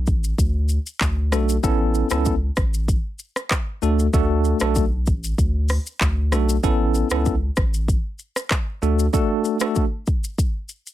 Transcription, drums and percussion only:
0.06 kick, shaker
0.24 shaker
0.38 kick, shaker
0.69 shaker
0.86 shaker
1.01 kick, clap, shaker
1.32 cross-stick, shaker
1.49 shaker
1.64 kick, shaker
1.94 shaker
2.10 cross-stick, shaker
2.25 kick, shaker
2.56 kick, cross-stick, shaker
2.74 shaker
2.88 kick, shaker
3.19 shaker
3.36 cross-stick, shaker
3.51 kick, cross-stick, clap, shaker
3.82 shaker
3.99 shaker
4.13 kick, shaker
4.44 shaker
4.60 cross-stick, shaker
4.75 kick, shaker
5.06 kick, shaker
5.24 shaker
5.38 kick, shaker
5.69 cross-stick, open hi-hat, shaker
5.86 shaker
6.01 kick, clap, shaker
6.32 cross-stick, shaker
6.49 shaker
6.64 kick, shaker
6.94 shaker
7.10 cross-stick, shaker
7.25 kick, shaker
7.56 kick, cross-stick, shaker
7.74 shaker
7.88 kick, shaker
8.19 shaker
8.36 cross-stick, shaker
8.51 kick, cross-stick, clap, shaker
8.82 shaker
8.99 shaker
9.14 kick, shaker
9.44 shaker
9.60 cross-stick, shaker
9.75 kick, shaker
10.06 kick, shaker
10.24 shaker
10.38 kick, shaker
10.69 shaker
10.86 shaker

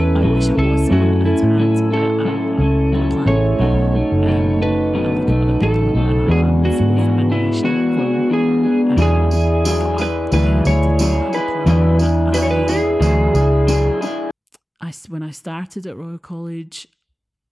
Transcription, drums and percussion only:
8.98 tambourine
9.31 tambourine
9.65 tambourine
9.98 tambourine
10.32 tambourine
10.65 tambourine
10.99 tambourine
11.33 tambourine
11.67 tambourine
11.99 tambourine
12.34 tambourine
12.68 tambourine
13.02 tambourine
13.35 tambourine
13.68 tambourine
14.02 tambourine

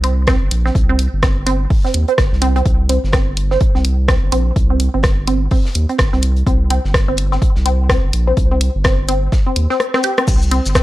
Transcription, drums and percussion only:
0.04 closed hi-hat
0.27 kick, cross-stick, snare, closed hi-hat
0.51 closed hi-hat
0.66 snare
0.75 kick, closed hi-hat
0.99 closed hi-hat
1.22 kick, cross-stick, snare, closed hi-hat
1.47 closed hi-hat
1.70 kick, open hi-hat
1.85 snare
1.94 closed hi-hat
2.08 closed hi-hat
2.18 kick, cross-stick, snare, closed hi-hat
2.33 snare
2.42 closed hi-hat
2.56 closed hi-hat
2.66 kick, closed hi-hat
2.89 closed hi-hat
3.04 snare
3.13 kick, cross-stick, snare, closed hi-hat
3.37 closed hi-hat
3.51 snare
3.61 kick, closed hi-hat
3.75 snare
3.84 closed hi-hat
4.08 kick, cross-stick, snare, closed hi-hat
4.32 closed hi-hat
4.56 kick, closed hi-hat
4.80 closed hi-hat
5.03 kick, cross-stick, snare, closed hi-hat
5.27 closed hi-hat
5.51 kick, open hi-hat
5.65 snare
5.75 closed hi-hat
5.89 closed hi-hat
5.98 kick, cross-stick, snare, closed hi-hat
6.12 snare
6.22 closed hi-hat
6.36 closed hi-hat
6.47 kick, closed hi-hat
6.70 closed hi-hat
6.84 snare
6.94 kick, cross-stick, snare, closed hi-hat
7.17 closed hi-hat
7.32 snare
7.42 kick, closed hi-hat
7.55 snare
7.66 closed hi-hat
7.89 kick, cross-stick, snare, closed hi-hat
8.13 closed hi-hat
8.37 kick, closed hi-hat
8.61 closed hi-hat
8.84 kick, cross-stick, snare, closed hi-hat
9.09 closed hi-hat
9.32 kick, snare, closed hi-hat
9.56 closed hi-hat
9.70 snare
9.80 cross-stick, closed hi-hat
9.94 cross-stick, snare
10.03 closed hi-hat
10.18 cross-stick, closed hi-hat
10.28 kick, closed hi-hat, crash, shaker
10.42 shaker
10.51 closed hi-hat
10.66 snare, shaker
10.75 kick, cross-stick, snare, closed hi-hat, shaker

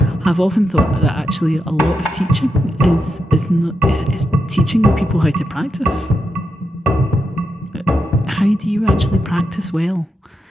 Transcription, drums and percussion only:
0.01 taiko low-mid, taiko mid, taiko high
0.14 taiko high
0.25 taiko high, high woodblock
0.51 taiko high
0.65 taiko high
0.77 taiko, taiko low-mid, taiko mid, taiko high, high woodblock
0.90 taiko low-mid, taiko mid
1.03 taiko low-mid, taiko mid, taiko high
1.16 taiko high
1.28 taiko high, high woodblock
1.53 taiko high
1.66 taiko high
1.79 taiko rim, taiko, taiko high, high woodblock
2.04 taiko rim, taiko high
2.17 taiko high
2.29 taiko low-mid, taiko mid, taiko high, high woodblock
2.55 taiko low-mid, taiko mid, taiko high
2.68 taiko high
2.80 taiko, taiko low-mid, taiko mid, taiko high, high woodblock
3.06 taiko high
3.19 taiko high
3.31 taiko low-mid, taiko mid, taiko high, high woodblock
3.57 taiko high
3.70 taiko high
3.82 taiko, taiko low-mid, taiko mid, taiko high, high woodblock
4.07 taiko low-mid, taiko mid, taiko high
4.19 taiko low-mid, taiko mid, taiko high
4.33 taiko low-mid, taiko mid, taiko high, high woodblock
4.58 taiko low-mid, taiko mid, taiko high, high woodblock
4.72 taiko high
4.84 taiko, taiko low-mid, taiko mid, taiko high, high woodblock
5.09 taiko low-mid, taiko mid, taiko high
5.22 taiko low-mid, taiko mid, taiko high
5.34 taiko high, high woodblock
5.61 taiko high
5.74 taiko high
5.86 taiko, taiko high, high woodblock
6.10 taiko low-mid, taiko mid, taiko high
6.25 taiko high
6.35 taiko high, high woodblock
6.62 taiko high
6.74 taiko high
6.86 taiko, taiko low-mid, taiko mid, taiko high, high woodblock
6.99 taiko low-mid, taiko mid
7.12 taiko low-mid, taiko mid, taiko high
7.24 taiko high
7.37 taiko high, high woodblock
7.62 taiko high
7.74 taiko high
7.87 taiko, taiko high, high woodblock
8.13 taiko low-mid, taiko mid, taiko high
8.26 taiko high
8.37 taiko high, high woodblock
8.63 taiko high
8.76 taiko high
8.88 taiko, taiko low-mid, taiko mid, taiko high, high woodblock
9.01 taiko low-mid, taiko mid
9.13 taiko low-mid, taiko mid, taiko high
9.27 taiko high
9.38 taiko high, high woodblock
9.64 taiko high

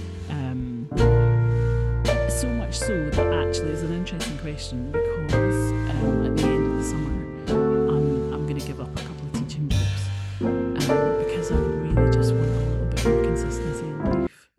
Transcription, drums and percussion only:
0.97 brush sweep, snare
2.05 brush sweep, snare, hi-hat pedal
3.12 brush sweep, snare
4.20 brush sweep, snare, hi-hat pedal
5.29 brush sweep, snare
6.37 brush sweep, snare, hi-hat pedal
7.47 brush sweep, snare
8.59 hi-hat pedal
8.96 snare
9.34 mid tom
9.70 brush sweep, kick, crash
10.80 brush sweep, snare, hi-hat pedal
11.89 brush sweep
12.97 brush sweep, snare, hi-hat pedal
14.04 brush sweep

